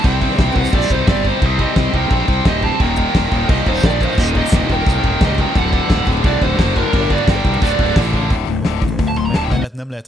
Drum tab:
CC |xxxxxxxx|xxxxxxxx|xxxxxxxx|xxxxxxxx|
HH |--------|--------|--------|--------|
SD |--o---o-|--o---o-|--o---o-|--o---o-|
BD |oooooooo|oooooooo|oooooooo|oooooooo|

CC |xxxxxxxx|xxxxxxxx|--------|
HH |--------|--------|oooooooo|
SD |--o---o-|--o---o-|--o---o-|
BD |oooooooo|oooooooo|o--oo--o|